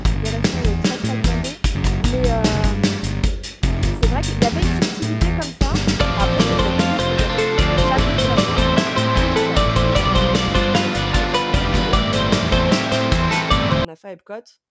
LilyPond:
<<
  \new Staff \with { instrumentName = "Clean electric guitar" } { \time 5/4 \key a \minor \tempo 4 = 152 r1 r4 | r1 r4 | r1 r4 | d''8 c''8 d''8 c''8 f''8 c''4 a'8 d''8 c''8 |
d''8 c''8 d''8 c''8 e''8 c''4 a'8 d''8 c''8 | d''8 c''8 d''8 c''8 f''8 d''4 b'8 d''8 b'8 | d''8 c''8 d''8 c''8 e''8 c''4 a'8 d''8 c''8 | }
  \new Staff \with { instrumentName = "Clean electric guitar" } { \time 5/4 \key a \minor << { r1 r4 | r1 r4 | r1 r4 | r4. d'8 f'4 c'16 d'16 c''4. |
r4. c'8 e'16 g'8. c'8 b'4. | r4. f'8 b'4 f'8 b'4. | r4. c'8 g'4 c'8 b'4. | } \\ { r1 r4 | r1 r4 | r1 r4 | f4. a4. c4 f4 |
a,4. a4. e4 a,4 | g4. d'4. d4 g4 | a,4. a4. e4 a,4 | } >> }
  \new Staff \with { instrumentName = "Overdriven electric guitar" } { \time 5/4 \key a \minor r1 r4 | r1 r4 | r1 r4 | <f a c' f'>8 <a c' f'>8 <f a c' f'>8 <a c' f'>4 <a c' f'>8 <f a c' f'>4 <f a c' f'>8 <a c' f'>8 |
<a, e a c' e'>8 <a c' e'>8 <e a c' e'>8 <a c' e'>4 <a c' e'>8 <a, e a c' e'>4 <a, e a c' e'>8 <a c' e'>8 | <g, d f b f'>8 <f b f'>8 <d f b f'>8 <f b f'>4 <f b f'>8 <g, d f b f'>4 <g, d f b f'>8 <f b f'>8 | <a, e a c' e'>8 <a c' e'>8 <e a c' e'>8 <a c' e'>4 <a c' e'>8 <a, e a c' e'>4 <a, e a c' e'>8 <a c' e'>8 | }
  \new Staff \with { instrumentName = "Fingered electric bass" } { \clef bass \time 5/4 \key a \minor a,,16 g,,4 e,16 e,8 r8 a,8 e,8 r8. fis,,8. | g,,16 b,,4 g,,16 g,4 g,,8 r4 f,,8 g,,16 r16 | a,,16 g,,4 e,16 e,8 r8 a,8 e,8 r8. g,,8. | f,,16 a,,4 f,,16 f,4 f,,8 r4 d,8 g,,16 r16 |
a,,16 g,,4 e,16 e,8 r8 a,8 e,8 r8. a,,8. | g,,16 b,,4 g,,16 g,4 g,,8 r4 f,,8 e,16 r16 | a,,16 g,,4 e,16 e,8 r8 a,8 e,8 r8 g,,8 e,,8 | }
  \new DrumStaff \with { instrumentName = "Drums" } \drummode { \time 5/4 <hh bd>8 hh8 <hh sn>8 <hh bd>8 <hh sn>8 hh8 <hh bd sn>8 hh8 <hh bd>8 <hh bd>8 | <hh bd>8 <hh bd>8 <hh sn>8 <hh bd>8 <hh sn>8 hh8 <hh bd>8 hh8 <hh bd>8 <hh bd>8 | <hh bd>8 hh8 <hh sn>8 <hh bd sn>8 <hh sn>8 hh8 <hh bd>8 hh8 \tuplet 3/2 { <bd sn>8 sn8 sn8 } | <hh bd>8 <hh bd>8 <hh sn>8 <hh bd>8 <hh sn>8 hh8 <hh bd>8 hh8 <hh bd>8 <hh bd>8 |
<hh bd>8 hh8 <hh sn>8 <hh bd>8 <hh sn>8 hh8 <hh bd>8 hh8 <hh bd>8 <hh bd>8 | <hh bd>8 <hh bd>8 <hh sn>8 <hh bd>8 <hh sn>8 hh8 <hh bd>8 hh8 <hh bd>8 <hh bd>8 | <hh bd>8 hh8 <hh sn>8 <hh bd>8 <hh sn>8 <hh sn>8 <hh bd sn>8 <hh sn>8 <hh bd>8 tommh8 | }
>>